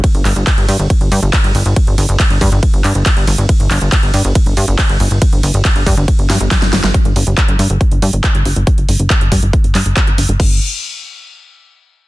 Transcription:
<<
  \new Staff \with { instrumentName = "Analog synth bass" } { \clef bass \time 4/4 \key c \dorian \tempo 4 = 139 r16 g,,16 g,,16 g,,16 r16 g,,16 g,16 g,,16 r16 g,,16 g,16 g,,16 r16 g,,16 g,,16 g,,16 | r16 g,,16 g,,16 g,,16 r16 g,,16 g,16 g,,16 r16 g,,16 g,16 g,,16 r16 g,,16 g,,16 g,,16 | r16 g,,16 g,,16 g,,16 r16 g,,16 g,16 g,,16 r16 g,,16 g,16 g,,16 r16 g,,16 g,,16 g,,16 | r16 g,,16 g,,16 g,,16 r16 g,,16 g,16 g,,16 r16 g,,16 g,16 g,,16 r16 g,,16 g,,16 g,,16 |
r16 g,,16 g,,16 g,,16 r16 g,,16 g,16 g,,16 r16 g,,16 g,16 g,,16 r16 g,,16 g,,16 g,,16 | r16 g,,16 g,,16 g,,16 r16 g,,16 g,16 g,,16 r16 g,,16 g,16 g,,16 r16 g,,16 g,,16 g,,16 | g,,8 r2. r8 | }
  \new DrumStaff \with { instrumentName = "Drums" } \drummode { \time 4/4 <hh bd cymr>16 hh16 <hc hho>16 hh16 <hc hh bd cymr>16 hh16 hho16 hh16 <hh bd cymr>16 hh16 hho16 hh16 <hc hh bd cymr>16 hh16 hho16 hh16 | <hh bd cymr>16 hh16 hho16 hh16 <hc hh bd cymr>16 hh16 <hho bd>16 hh16 <hh bd cymr>16 hh16 <hc hho>16 hh16 <hc hh bd cymr>16 hh16 hho16 hh16 | <hh bd cymr>16 hh16 <hc hho>16 hh16 <hc hh bd cymr>16 hh16 hho16 hh16 <hh bd cymr>16 hh16 hho16 hh16 <hc hh bd cymr>16 hh16 hho16 hh16 | <hh bd cymr>16 hh16 hho16 hh16 <hc hh bd cymr>16 hh16 <hho bd>16 hh16 <hh bd cymr>16 hh16 <hho sn>16 hh16 <hc hh bd cymr sn>16 <hh sn>16 <hho sn>16 <hh sn>16 |
<hh bd>16 hh16 hho16 hh16 <hc hh bd>16 hh16 hho16 hh16 <hh bd>16 hh16 hho16 hh16 <hc hh bd>16 hh16 hho16 hh16 | <hh bd>16 hh16 hho16 hh16 <hc hh bd>16 hh16 <hho bd>16 hh16 <hh bd>16 hh16 <hc hho>16 hh16 <hc hh bd>16 hh16 hho16 hh16 | <cymc bd>4 r4 r4 r4 | }
>>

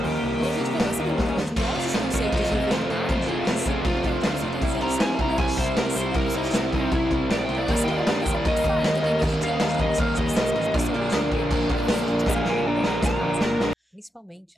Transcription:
<<
  \new Staff \with { instrumentName = "Lead electric guitar" } { \time 4/4 \key f \major \tempo 4 = 157 << { r1 | r4. <c'' ees''>8 <c'' ees''>8 <c'' ees''>8 <a' c''>8 <a' c''>8 | <a' c''>8 <f' aes'>8 <f' aes'>8 <f' aes'>8 f'8 r4. | r8 bes''8 aes''8 bes''8 aes''8 c''8 bes'8 c''8 |
bes'8 ees'8 r8 ees'8 e'8 r8 \tuplet 3/2 { d''8 g''8 d''8 } | \tuplet 3/2 { d''8 g''8 d''8 d''8 g''8 d''8 } ees''2 | r8 f''4 ees''8 f''8 ees''8 ees''4 | r1 |
<f'' aes''>8 <f'' aes''>8 <d'' bes''>8 <d'' bes''>8 bes''2 | } \\ { g'2. r4 | r1 | r1 | r1 |
r1 | r1 | r1 | r1 |
r2 r8 d''8 bes'4 | } >> }
  \new Staff \with { instrumentName = "Overdriven electric guitar" } { \time 4/4 \key f \major <ees g bes ees'>4 <ees g bes ees'>4. <ees g bes ees'>4 r8 | <f a c' f'>8 <f a c' f'>8 <f a c' f'>8 <f a c' f'>8 <f a c' f'>8 <f a c' f'>8 <f a c' f'>8 <f a c' f'>8 | <f a c' f'>8 <f a c' f'>8 <f a c' f'>8 <f a c' f'>8 <f a c' f'>8 <f a c' f'>8 <f a c' f'>8 <f a c' f'>8 | <c g c' e'>8 <c g c' e'>8 <c g c' e'>8 <c g c' e'>8 <c g c' e'>8 <c g c' e'>8 <c g c' e'>8 <c g c' e'>8 |
<c g c' e'>8 <c g c' e'>8 <c g c' e'>8 <c g c' e'>8 <c g c' e'>8 <c g c' e'>8 <c g c' e'>8 <c g c' e'>8 | <ees g bes ees'>8 <ees g bes ees'>8 <ees g bes ees'>8 <ees g bes ees'>8 <ees g bes ees'>8 <ees g bes ees'>8 <ees g bes ees'>8 <ees g bes ees'>8 | <ees g bes ees'>8 <ees g bes ees'>8 <ees g bes ees'>8 <ees g bes ees'>8 <ees g bes ees'>8 <ees g bes ees'>8 <ees g bes ees'>8 <ees g bes ees'>8 | <bes, d f bes d'>8 <bes, d f bes d'>8 <bes, d f bes d'>8 <bes, d f bes d'>8 <bes, d f bes d'>8 <bes, d f bes d'>8 <bes, d f bes d'>8 <bes, d f bes d'>8 |
<bes, d f bes d'>8 <bes, d f bes d'>8 <bes, d f bes d'>8 <bes, d f bes d'>8 <bes, d f bes d'>8 <bes, d f bes d'>8 <bes, d f bes d'>8 <bes, d f bes d'>8 | }
  \new Staff \with { instrumentName = "Picked electric bass" } { \clef bass \time 4/4 \key f \major ees,8 c,8 ees,8 c8 bes,,8 ees,8 ees,8 ees,8 | f,,8 f,,8 bes,,8 f,,8 f,,8 f,,8 f,,8 f,,8 | f,,8 f,,8 f,,8 f,,8 f,,8 f,,8 d,8 f,,8 | c,8 c,8 f,8 c,8 c,8 c,8 c,8 c,8 |
c,8 c,8 c,8 c,8 c,8 c,8 bes,,8 c,8 | ees,8 ees,8 g,8 ees,8 ees,8 ees,8 ees,8 ees,8 | ees,8 ees,8 ees,8 ees,8 ees,8 ees,8 c,8 a,,8 | bes,,8 bes,,8 d,8 bes,,8 bes,,8 bes,,8 bes,,8 bes,,8 |
bes,,8 bes,,8 bes,,8 bes,,8 bes,,8 bes,,8 g,,8 bes,,8 | }
  \new DrumStaff \with { instrumentName = "Drums" } \drummode { \time 4/4 hho4 hho4 <hho sn>4 <bd sn>8 sn8 | <cymc bd>8 cymc8 <cymc sn>8 <cymc bd>8 <cymc bd>8 <cymc bd>8 <cymc sn>8 cymc8 | <cymc bd>8 cymc8 <cymc sn>8 <cymc bd>8 <cymc bd>8 <cymc bd>8 <cymc sn>8 cymc8 | <cymc bd>8 cymc8 <cymc sn>8 <cymc bd>8 <cymc bd>8 <cymc bd>8 <cymc sn>8 cymc8 |
<cymc bd>8 cymc8 <cymc sn>8 <cymc bd>8 <cymc bd>8 <cymc bd>8 <cymc sn>8 cymc8 | <cymc bd>8 cymc8 <cymc sn>8 <cymc bd>8 <cymc bd>8 <cymc bd>8 <cymc sn>8 cymc8 | <cymc bd>8 cymc8 <cymc sn>8 <cymc bd>8 <cymc bd>8 <cymc bd>8 <cymc sn>8 cymc8 | <cymc bd>8 cymc8 <cymc sn>8 <cymc bd>8 <cymc bd>8 <cymc bd>8 <cymc sn>8 cymc8 |
<bd sn>8 sn8 r8 sn8 <bd sn>4 sn8 sn8 | }
>>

